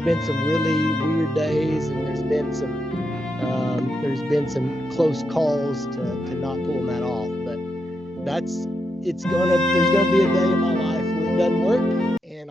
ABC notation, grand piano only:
X:1
M:6/8
L:1/8
Q:3/8=40
K:F
V:1 name="Grand piano"
A,, [A,CE]2 D,, [A,CF]2 | B,,, [G,B,D]2 C,, [E,B,_D]2 | F,, [F,A,C]3 [F,A,C]2 | F,, [F,A,C] [F,A,C] [F,A,C] [F,A,C] [F,A,C] |]